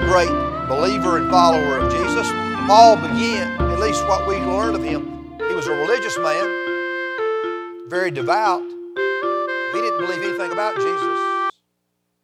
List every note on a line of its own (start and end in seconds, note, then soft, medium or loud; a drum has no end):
0.00 1.77 D2 medium
0.00 1.77 C3 medium
0.00 3.56 F3 medium
0.00 1.77 E4 medium
0.00 0.15 F4 medium
0.00 0.24 C5 medium
0.00 frame drum medium
0.25 0.55 D4 medium
0.25 0.50 D5 medium
0.51 1.54 E5 medium
0.78 0.92 C4 medium
0.78 frame drum soft
1.04 1.18 E4 medium
1.30 1.57 C4 medium
1.30 frame drum soft
1.53 1.80 C5 medium
1.53 frame drum soft
1.78 3.58 G2 medium
1.78 3.58 A#3 medium
1.78 1.94 F4 medium
1.78 2.05 D5 medium
1.78 3.58 A5 medium
1.78 frame drum soft
2.03 2.31 A#4 medium
2.07 2.34 D4 medium
2.29 2.57 A4 medium
2.55 2.72 C4 medium
2.55 2.69 G4 medium
2.55 frame drum soft
2.68 2.83 A4 medium
2.81 2.97 D4 medium
2.81 3.35 A#4 medium
3.09 3.36 A#3 medium
3.09 frame drum soft
3.33 3.58 C5 medium
3.33 frame drum soft
3.58 5.37 D2 medium
3.58 5.37 C3 medium
3.58 3.73 F4 medium
3.58 5.37 F4 medium
3.58 4.83 D5 medium
3.58 frame drum medium
3.85 4.13 D4 medium
3.85 frame drum soft
4.11 frame drum soft
4.36 4.51 C4 medium
4.36 frame drum soft
4.62 4.77 E4 medium
4.62 frame drum soft
4.88 5.15 D4 medium
4.88 frame drum soft
5.14 frame drum soft
5.40 5.53 A4 medium
5.40 5.69 A#4 medium
5.65 5.92 F4 medium
5.65 6.18 C5 medium
6.16 6.29 F4 medium
6.16 6.45 D5 medium
6.41 6.55 F4 medium
6.41 7.20 C5 medium
6.67 6.94 F4 medium
7.18 7.32 A4 medium
7.18 7.76 A4 medium
7.44 7.71 F4 medium
7.95 8.08 F4 medium
8.20 8.34 F4 medium
8.46 8.73 F4 medium
8.97 9.10 G4 medium
8.97 9.23 C5 medium
9.22 9.50 F4 medium
9.22 9.47 D5 loud
9.48 9.75 C5 medium
9.74 9.87 F4 medium
9.74 10.02 D5 medium
9.99 10.13 F4 medium
9.99 10.38 C5 medium
10.25 10.52 F4 medium
10.39 10.52 A#4 medium
10.51 10.79 A4 medium
10.76 10.90 G4 medium
10.76 11.50 G4 medium
11.02 11.29 F4 medium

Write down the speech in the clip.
great believer and follower of Jesus. Paul began, at least what we learned of him, he was a religious man, very devout, but he didn't believe anything about Jesus.